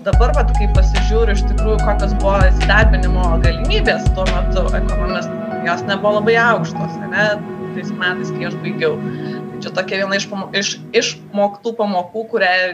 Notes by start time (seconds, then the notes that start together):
0.13 G#1 D#3 G#3 B3 F#4 G#4 F#5, kick, closed hi-hat
0.34 closed hi-hat
0.54 G#5, closed hi-hat
0.75 G#1, kick, closed hi-hat
0.96 F#5, clap, closed hi-hat
1.37 closed hi-hat
1.58 E5, closed hi-hat
1.79 F#5, closed hi-hat
2.00 closed hi-hat
2.20 G#5, closed hi-hat
2.41 G#1, kick, closed hi-hat
2.61 F#5, clap, closed hi-hat
2.82 G#1, kick
3.03 closed hi-hat
3.24 closed hi-hat
3.44 F#1 E3 A#3 E5, kick, closed hi-hat
3.65 closed hi-hat
3.85 F#5, closed hi-hat
4.06 F#1, kick, closed hi-hat
4.26 E5, clap, closed hi-hat
4.68 closed hi-hat
4.89 D#5, closed hi-hat
5.09 E5
5.51 F#5
6.75 D#3 G#3 B3 F#4 G#5